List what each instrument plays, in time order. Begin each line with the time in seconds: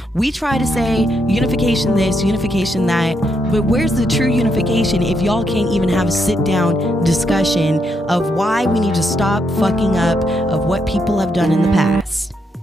0.51 grand piano D#2
0.97 grand piano A#2
1.41 grand piano D3
1.87 grand piano G3
2.77 grand piano A#3
3.23 grand piano D2
3.67 grand piano A#2
4.12 grand piano D3
4.58 grand piano F3
5.47 grand piano A#3
5.93 grand piano G2
6.39 grand piano D3
6.84 grand piano A#3
7.29 grand piano D4
8.20 grand piano G4
8.65 grand piano F2
9.11 grand piano C3
9.57 grand piano A3
10.02 grand piano C4
10.95 grand piano F4
11.41 grand piano D#3, cello G3
11.87 grand piano D#3